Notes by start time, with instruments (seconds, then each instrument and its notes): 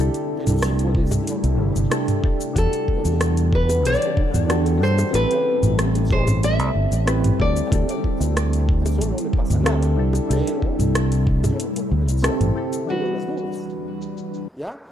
Already playing: ambient pad C3 G3 A3 E4, synth keys D4 E4
0.00 synth keys G4 A4
0.14 closed hi-hat, cabasa
0.47 fingered electric bass C2, closed hi-hat, mid tom, cabasa
0.62 cross-stick, closed hi-hat, cabasa
0.79 closed hi-hat, cabasa
0.95 kick
1.11 closed hi-hat, mid tom, high bongo, cabasa
1.27 closed hi-hat, cabasa
1.44 fingered electric bass C2, closed hi-hat, cabasa
1.60 fingered electric bass G1
1.76 fingered electric bass G1, closed hi-hat, cabasa
1.90 synth keys D4 E4 G4 A4, cross-stick, closed hi-hat, high bongo, cabasa
2.08 closed hi-hat, mid tom, cabasa
2.22 synth keys D4 E4 G4 A4, kick
2.41 closed hi-hat, cabasa
2.53 fingered electric bass E2, ambient pad E3 G3 D4 A4 F#5, synth keys D4 F#4 G4, kick, closed hi-hat, cabasa
2.58 nylon-string guitar A4, synth keys A4
2.73 closed hi-hat, cabasa
2.88 kick
3.05 fingered electric bass E2, closed hi-hat, cabasa
3.21 cross-stick, closed hi-hat, cabasa
3.37 closed hi-hat, cabasa
3.53 nylon-string guitar B4, kick
3.69 closed hi-hat, high bongo, cabasa
3.85 fingered electric bass B1, nylon-string guitar D5, closed hi-hat, cabasa
4.02 closed hi-hat, cabasa
4.17 kick
4.34 fingered electric bass E2, closed hi-hat, mid tom, cabasa
4.48 synth keys D4 F#4 G4 A4, cross-stick, closed hi-hat, cabasa
4.66 closed hi-hat, cabasa
4.80 fingered electric bass G2, synth keys D4 F#4 G4 A4, nylon-string guitar C5
4.98 closed hi-hat, high bongo, cabasa
5.11 fingered electric bass A1, ambient pad A3 C4, synth keys C4 E4 G4, closed hi-hat, cabasa
5.15 synth keys A4, nylon-string guitar B4
5.31 closed hi-hat, cabasa
5.63 fingered electric bass A1, closed hi-hat, mid tom, cabasa
5.79 cross-stick, closed hi-hat, cabasa
5.95 closed hi-hat, cabasa
6.11 nylon-string guitar C5, kick
6.27 closed hi-hat, mid tom, high bongo, cabasa
6.43 nylon-string guitar E5, closed hi-hat, cabasa
6.59 fingered electric bass C2, closed hi-hat, cabasa
6.75 fingered electric bass G1
6.92 fingered electric bass A1, closed hi-hat, cabasa
7.06 synth keys C4 E4 G4 B4, cross-stick, closed hi-hat, high bongo, cabasa
7.24 closed hi-hat, mid tom, cabasa
7.38 fingered electric bass D2, ambient pad D3 E4, synth keys C4 E4 G4 A4, nylon-string guitar D5, kick
7.57 closed hi-hat, cabasa
7.69 fingered electric bass D2, synth keys C4 E4 G4, kick, closed hi-hat, cabasa
7.75 synth keys A4
7.89 closed hi-hat, cabasa
8.04 kick
8.20 fingered electric bass D2, closed hi-hat, cabasa
8.37 cross-stick, closed hi-hat, cabasa
8.53 closed hi-hat, cabasa
8.69 kick
8.86 closed hi-hat, high bongo, cabasa
9.01 fingered electric bass A1, closed hi-hat, cabasa
9.18 closed hi-hat, cabasa
9.33 kick
9.50 fingered electric bass D2, closed hi-hat, mid tom, cabasa
9.64 synth keys C4 E4 G4 A4, cross-stick, closed hi-hat, cabasa
9.82 closed hi-hat, cabasa
9.96 fingered electric bass C2, ambient pad C3 G3 A3, synth keys D4 E4 G4 A4
10.13 closed hi-hat, high bongo, cabasa
10.27 fingered electric bass C2, synth keys D4 E4 G4, closed hi-hat, cabasa
10.33 synth keys A4
10.47 closed hi-hat, cabasa
10.62 kick
10.79 fingered electric bass C2, closed hi-hat, mid tom, cabasa
10.95 cross-stick, closed hi-hat, cabasa
11.12 closed hi-hat, cabasa
11.27 kick
11.44 closed hi-hat, mid tom, high bongo, cabasa
11.59 ambient pad D3 C4 G4, closed hi-hat, cabasa
11.76 closed hi-hat, cabasa
11.91 fingered electric bass D2
12.08 fingered electric bass C2, closed hi-hat, cabasa
12.22 synth keys C4 E4 G4 A4, cross-stick, closed hi-hat, high bongo, cabasa
12.40 fingered electric bass A1, closed hi-hat, mid tom, cabasa
12.55 synth keys C4 E4 G4 A4
12.73 closed hi-hat, cabasa
12.86 ambient pad E2 E3 G3 D4, synth keys E3 D4 F#4, cabasa
12.90 synth keys G3 B4, nylon-string guitar F#4
13.05 cabasa
13.37 cabasa
13.53 cabasa
13.69 cabasa
14.02 cabasa
14.17 cabasa
14.34 cabasa